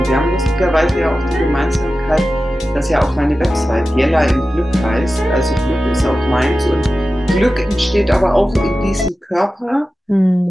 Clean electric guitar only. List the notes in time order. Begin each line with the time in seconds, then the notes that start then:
0.07 A#4
0.92 G#4
1.34 G#4
2.17 C5
5.18 A#4
6.01 G#4
6.44 G#4
7.29 B4
8.56 C#5
8.99 E5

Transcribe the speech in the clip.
Und wir haben lustigerweise ja auch die Gemeinsamkeit, das ja auch meine Website Jella im Glück heißt. Also Glück ist auch meins und Glück entsteht aber auch in diesem Körper hm.